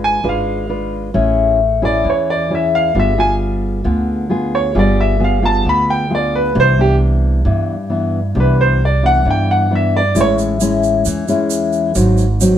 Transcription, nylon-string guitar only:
0.00 0.22 G#3 medium
0.00 0.20 D4 medium
0.00 0.20 F4 medium
0.00 0.21 B4 medium
0.24 1.12 G#3 medium
0.24 0.65 D4 medium
0.24 0.65 F4 medium
0.24 0.66 B4 medium
0.69 1.11 D4 soft
0.69 1.11 F4 medium
0.69 1.11 B4 medium
1.14 2.02 A3 medium
1.14 1.59 C#4 medium
1.14 1.59 E4 medium
1.14 1.59 G#4 medium
1.82 2.46 C#4 medium
1.82 2.46 E4 medium
1.82 2.46 G#4 medium
2.05 2.92 E3 soft
2.50 2.93 C#4 soft
2.50 2.93 E4 medium
2.50 2.94 G#4 medium
2.95 3.83 G3 medium
2.95 3.14 B3 medium
2.95 3.14 F4 medium
2.95 3.14 G#4 medium
3.17 3.81 B3 soft
3.17 3.81 F4 medium
3.17 3.82 G#4 medium
3.84 4.73 D3 medium
3.84 4.26 B3 medium
3.84 4.26 F4 soft
3.84 4.27 G#4 soft
4.30 4.71 B3 soft
4.30 4.71 F4 medium
4.30 4.72 G#4 medium
4.75 5.63 G3 medium
4.75 5.16 B3 medium
4.75 5.17 F4 medium
4.75 5.17 G#4 medium
5.20 5.39 B3 medium
5.20 5.39 F4 medium
5.20 5.39 G#4 medium
5.42 6.07 B3 medium
5.42 6.07 F4 medium
5.42 6.07 G#4 medium
5.65 6.53 D3 soft
6.10 6.53 B3 medium
6.10 6.54 F4 medium
6.10 6.54 G#4 medium
6.55 7.43 C3 medium
6.55 6.74 E3 medium
6.55 6.74 B3 medium
6.55 6.74 D4 medium
6.78 7.42 E3 soft
6.78 7.42 B3 medium
6.78 7.42 D4 medium
7.45 8.33 G2 medium
7.45 7.74 E3 soft
7.45 7.74 B3 soft
7.45 7.75 D4 medium
7.90 8.19 E3 soft
7.90 8.19 B3 medium
7.90 8.19 D4 medium
8.35 9.23 C3 medium
8.35 8.80 E3 medium
8.35 8.80 B3 medium
8.35 8.81 D4 medium
9.03 9.22 E3 medium
9.03 9.22 B3 medium
9.03 9.22 D4 medium
9.26 10.13 G2 soft
9.26 9.67 E3 medium
9.26 9.67 B3 soft
9.26 9.67 D4 medium
9.70 10.01 E3 medium
9.70 10.01 B3 soft
9.70 10.01 D4 medium
10.15 11.03 A2 medium
10.15 10.57 G#3 medium
10.15 10.57 C#4 soft
10.15 10.57 E4 medium
10.61 11.25 G#3 medium
10.61 11.25 C#4 medium
10.61 11.25 E4 medium
11.06 11.93 E3 soft
11.28 11.94 G#3 medium
11.28 11.94 C#4 medium
11.28 11.94 E4 medium
11.95 12.57 G#2 medium
11.95 12.24 F#3 medium
11.95 12.25 C4 medium
11.95 12.25 D#4 medium
12.41 12.57 F#3 medium
12.41 12.57 C4 medium
12.41 12.57 D#4 soft

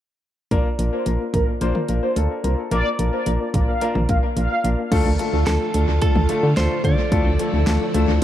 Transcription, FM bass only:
0.51 0.62 A#1 loud
0.79 0.90 A#1 loud
1.06 1.18 A#1 loud
1.34 1.45 A#1 medium
1.61 1.73 A#1 loud
1.89 2.00 A#1 loud
2.16 2.28 D2 loud
2.44 2.55 C2 medium
2.71 2.83 A#1 loud
2.99 3.10 A#1 loud
3.27 3.38 A#1 loud
3.54 3.65 A#1 medium
3.95 4.07 A#1 loud
4.09 4.20 A#1 loud
4.37 4.48 A#1 loud
4.64 4.75 A#1 loud
4.92 5.03 D2 loud
5.06 5.17 D2 loud
5.33 5.44 D2 loud
5.47 5.58 D2 loud
5.74 5.86 D2 loud
5.88 5.99 D2 loud
6.16 6.27 D2 loud
6.43 6.54 D3 loud
6.57 6.68 D2 loud
6.84 6.95 D3 loud
7.12 7.23 D2 loud
7.26 7.37 D2 medium
7.53 7.64 D2 loud
7.67 7.78 D2 loud
7.94 8.06 D2 loud
8.08 8.19 D2 medium

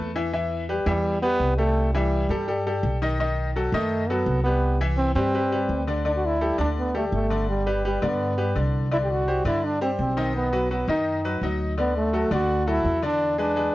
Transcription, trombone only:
0.87 1.20 G3 medium
1.22 1.56 B3 loud
1.58 1.91 A3 loud
1.94 2.62 G3 medium
3.73 4.11 A3 medium
4.09 4.43 B3 loud
4.44 4.77 B3 loud
4.97 5.14 C4 loud
5.15 5.83 C4 loud
6.07 6.12 D4 medium
6.17 6.27 F#4 medium
6.25 6.60 E4 loud
6.61 6.68 D4 medium
6.79 6.95 B3 medium
6.97 7.05 A3 medium
7.14 7.47 A3 medium
7.49 7.82 G3 medium
7.85 8.02 G3 medium
8.03 8.53 B3 medium
8.93 8.98 E4 loud
9.04 9.12 G4 medium
9.11 9.46 F#4 loud
9.47 9.66 E4 loud
9.65 9.82 D4 medium
9.82 9.90 C4 medium
10.00 10.33 C4 medium
10.36 10.69 B3 medium
10.71 10.88 B3 medium
10.90 11.39 D#4 medium
11.80 11.96 B3 medium
11.97 12.30 A3 medium
12.33 12.71 F#4 loud
12.69 13.04 E4 loud
13.05 13.38 D4 loud
13.40 13.74 D4 loud

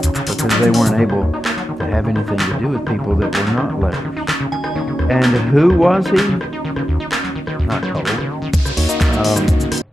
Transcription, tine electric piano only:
0.98 4.73 A#3 medium
0.98 4.73 D#4 medium
0.98 4.73 F#4 medium
0.98 4.73 C#5 medium
4.76 8.51 A#3 medium
4.76 8.51 D#4 medium
4.76 8.51 F#4 medium
4.76 8.51 C#5 medium
8.77 8.87 A#3 medium
8.77 8.87 D#4 medium
8.77 8.87 F#4 medium
8.77 8.87 C#5 medium
8.89 9.82 A#3 medium
8.89 9.82 D#4 medium
8.89 9.82 F#4 medium
8.89 9.82 D#5 loud

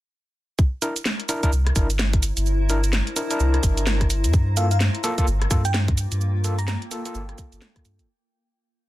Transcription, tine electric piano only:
0.82 0.93 D4 medium
0.82 0.93 E4 medium
0.82 0.93 A#4 loud
1.29 1.40 D4 loud
1.29 1.40 E4 medium
1.29 1.40 A#4 loud
1.43 1.50 D4 medium
1.43 1.50 E4 medium
1.43 1.50 A#4 loud
1.76 1.87 D4 medium
1.76 1.87 E4 medium
1.76 1.87 A#4 medium
2.70 2.81 D4 medium
2.70 2.81 E4 medium
2.70 2.81 A#4 loud
3.16 3.28 D4 medium
3.16 3.29 E4 medium
3.16 3.28 A#4 medium
3.31 4.09 D4 medium
3.31 4.09 E4 medium
3.31 4.09 A#4 medium
4.57 4.68 A#3 medium
4.57 4.68 F4 medium
4.57 4.68 A4 loud
5.04 5.15 A#3 loud
5.04 5.15 F4 medium
5.04 5.15 A4 loud
5.18 5.25 A#3 medium
5.18 5.25 F4 medium
5.18 5.25 A4 loud
5.51 5.62 A#3 medium
5.51 5.62 F4 medium
5.51 5.62 A4 loud
6.44 6.56 A#3 medium
6.44 6.56 F4 medium
6.44 6.56 A4 medium
6.91 7.03 A#3 medium
6.91 7.03 F4 medium
6.91 7.03 A4 medium
7.06 8.07 A#3 medium
7.06 8.07 F4 medium
7.06 8.07 A4 medium

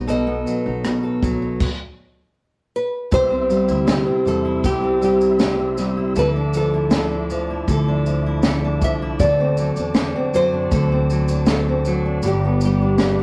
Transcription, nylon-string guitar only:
0.10 2.33 D#5 loud
2.76 3.13 B4 medium
3.14 4.28 C5 loud
4.28 4.65 A4 medium
4.66 5.03 G4 medium
5.05 5.41 G4 medium
5.42 6.18 G4 medium
6.19 6.29 B4 loud
6.57 6.94 A4 medium
6.95 8.04 A4 medium
8.84 8.94 E5 loud
9.20 9.92 D5 medium
10.36 11.50 C5 loud
11.50 12.27 A4 medium
12.27 12.61 G4 medium
12.65 13.22 G4 medium

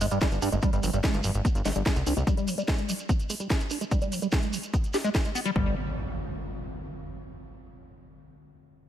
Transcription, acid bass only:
0.01 0.06 G#3 medium
0.11 0.19 G3 medium
0.22 0.27 G3 medium
0.42 0.50 D4 medium
0.52 0.55 G#3 medium
0.63 0.70 G3 loud
0.73 0.85 G3 medium
0.83 0.91 F3 loud
0.93 0.99 G3 medium
1.04 1.26 G#3 medium
1.24 1.29 F3 loud
1.45 1.48 B3 medium
1.65 1.71 G#3 medium
1.76 1.83 G3 medium
1.86 1.91 G3 medium
2.06 2.14 D4 medium
2.17 2.20 G#3 medium
2.27 2.35 G3 loud
2.37 2.49 G3 medium
2.48 2.55 F3 loud
2.58 2.63 G3 medium
2.68 2.90 G#3 medium
2.89 2.94 F3 loud
3.09 3.12 B3 medium
3.30 3.35 G#3 medium
3.40 3.48 G3 medium
3.50 3.55 G3 medium
3.71 3.79 D4 medium
3.81 3.84 G#3 medium
3.91 3.99 G3 loud
4.02 4.13 G3 medium
4.12 4.20 F3 loud
4.22 4.27 G3 medium
4.33 4.55 G#3 medium
4.53 4.58 F3 loud
4.74 4.77 B3 medium
4.94 4.97 G4 loud
5.04 5.10 G#3 loud
5.15 5.18 G4 medium
5.35 5.40 B3 medium
5.45 5.51 G3 loud
5.56 5.75 G3 medium

